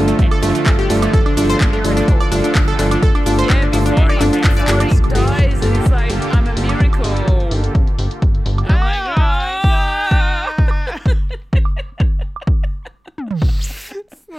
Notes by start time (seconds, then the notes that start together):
Already playing: G1 D3 F3 A3 D4 F4 A4
0.08 A3, closed hi-hat, shaker
0.19 G1 A3, kick, closed hi-hat, shaker
0.31 A4, closed hi-hat, high woodblock
0.43 G1 A3 D4 F4 A4, open hi-hat, shaker
0.55 A3, closed hi-hat, shaker
0.66 G1 A3, kick, clap, closed hi-hat, shaker
0.79 G4, closed hi-hat
0.90 G1 A3 D4 F4 A4, open hi-hat, shaker
1.02 A3, closed hi-hat, high woodblock, shaker
1.13 G1 A4, kick, closed hi-hat, shaker
1.26 D4, closed hi-hat, high woodblock
1.37 G1 A3 D4 F4 A4, open hi-hat, shaker
1.50 C5, closed hi-hat, shaker
1.61 G1 D4, kick, clap, closed hi-hat, shaker
1.73 D4, closed hi-hat
1.84 G1 A3 D4 F4 A4, open hi-hat, shaker
1.97 D4, closed hi-hat, shaker
2.08 G1 D4, kick, closed hi-hat, shaker
2.20 D5, closed hi-hat, high woodblock
2.32 G1 A3 D4 F4 A4, open hi-hat, shaker
2.44 D4, closed hi-hat, shaker
2.55 G1 D4, kick, clap, closed hi-hat, shaker
2.68 A4, closed hi-hat
2.79 G1 A3 D4 F4 A4, open hi-hat, shaker
2.91 D4, closed hi-hat, high woodblock, shaker
3.02 G1 A4, kick, closed hi-hat, shaker
3.15 D4, closed hi-hat, high woodblock
3.26 G1 A3 D4 F4 A4, open hi-hat, shaker
3.39 C5, closed hi-hat, shaker
3.50 G1 D4, kick, clap, closed hi-hat, shaker
3.62 D4, closed hi-hat
3.73 G1 A3 D4 F4 A4, open hi-hat, shaker
3.86 D4, closed hi-hat, shaker
3.97 G1 D4, kick, closed hi-hat, shaker
4.09 D5, closed hi-hat, high woodblock
4.21 G1 A3 D4 F4 A4, clap, open hi-hat, shaker
4.33 D4, closed hi-hat, shaker
4.44 G1 D4, kick, clap, closed hi-hat, shaker
4.57 D5, closed hi-hat
4.68 G1 A#3 D4 F4 G4 A4, clap, open hi-hat, shaker
4.80 D4, closed hi-hat, high woodblock, shaker
4.91 G1 D3 A#3 F4 G4 A4, kick, closed hi-hat, impact
5.04 closed hi-hat, high woodblock
5.15 G1 A#3 F4 G4 A4, open hi-hat
5.28 closed hi-hat
5.39 G1, kick, closed hi-hat
5.51 closed hi-hat
5.62 G1 A#3 F4 G4 A4, open hi-hat
5.75 closed hi-hat
5.86 G1, kick, closed hi-hat
5.98 closed hi-hat
6.10 G1 A#3 F4 G4 A4, open hi-hat
6.22 closed hi-hat
6.33 G1, kick, closed hi-hat
6.46 closed hi-hat
6.57 G1 A#3 F4 G4 A4, open hi-hat
6.69 closed hi-hat, high woodblock
6.80 G1, kick, closed hi-hat
6.93 closed hi-hat, high woodblock
7.04 G1, open hi-hat
7.17 closed hi-hat
7.28 G1, kick, closed hi-hat
7.40 closed hi-hat
7.51 G1, open hi-hat
7.64 closed hi-hat
7.75 G1, kick, closed hi-hat
7.87 closed hi-hat
7.99 G1, open hi-hat
8.11 closed hi-hat
8.22 G1, kick, closed hi-hat
8.35 closed hi-hat
8.46 G1, open hi-hat
8.58 closed hi-hat, high woodblock
8.69 kick, closed hi-hat
8.82 closed hi-hat, high woodblock
8.93 open hi-hat
9.06 closed hi-hat
9.17 kick, closed hi-hat
9.29 closed hi-hat
9.40 open hi-hat
9.53 closed hi-hat
9.64 kick, closed hi-hat
9.76 closed hi-hat
9.88 open hi-hat
10.00 closed hi-hat
10.11 kick, closed hi-hat
10.24 closed hi-hat
10.35 open hi-hat
10.47 closed hi-hat, high woodblock
10.58 kick, closed hi-hat
10.71 closed hi-hat, high woodblock
10.82 open hi-hat
10.95 closed hi-hat
11.06 kick, closed hi-hat
11.18 closed hi-hat
11.29 open hi-hat
11.42 closed hi-hat
11.53 kick
11.65 closed hi-hat, high woodblock
11.76 open hi-hat
11.89 closed hi-hat
12.00 kick
12.13 closed hi-hat
12.24 open hi-hat
12.36 closed hi-hat, high woodblock
12.47 kick
13.18 mid tom
13.31 floor tom
13.42 kick